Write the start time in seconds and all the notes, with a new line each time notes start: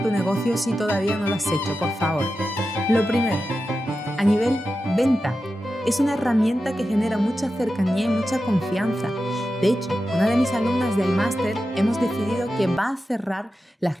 Already playing: G5
0.16 B2 D4 G4 B5
0.34 B2 D4 G4
0.52 B2 D4 G4
0.70 B2 D4 G4
0.89 G2 D4 G4 B5
1.07 G2 D4 G4 E6
1.26 G2 D4 G4 D6
1.44 G2 D4 G4 C6
1.62 G2 D4 G4 B5
1.82 G2 D4 G4 G5
2.00 G2 E4 C5 G5
2.19 G2 E4 C5 C6
2.37 G2 E4 C5 B5
2.56 G2 E4 C5 A5
2.75 G2 E4 C5 G5
2.93 G2 E4 C5 E5
3.12 G2 D4 B4 G5
3.30 G2 D4 B4 B5
3.49 C3 E4 C5 A5
3.68 C3 E4 C5 G5
3.87 D3 D4 A4 F#5
4.06 D3 D4 A4
4.25 G2 D4 B4 F#5
4.45 G2 D4 B4
4.65 G2 D4 B4 G5
4.84 G2 D4 E5
5.03 G2 D4 D5
5.23 G2 D4 C5
5.43 G2 G4
5.62 B3 C5 D5
5.80 G2 B4
5.99 B3 A4 D5
6.18 G2 G4
6.37 B3 E4 D5
6.55 F#2 C4 F#4 D5
6.75 C4 D5
6.92 F#2 A4
7.12 C4 D5
7.29 F#2
7.49 C4 D5
7.68 G2 B4
7.86 B3 D5 E5
8.04 G2 D5
8.23 B3 C5 D5
8.42 G2 B4
8.61 B3 F#4 D5
8.79 B2 G3 G4 D5
8.99 G3 D5
9.16 B2 B4
9.35 G3 D5
9.53 B2
9.72 G3 D5
9.90 G2 B4
10.08 G3 D5 E5
10.26 G2 D5
10.45 G3 C5 D5
10.63 G2 B4
10.81 G3 G4 D5
11.00 G2 C4 G4 E5
11.19 C4 C5 E5
11.37 G2 B4
11.55 C4 A4 E5
11.74 G2 G4
11.92 C4 E4 E5
12.10 G2 G4
12.29 B3 B4 D5
12.47 C3 C4 A4 E5
12.65 C4 G4 E5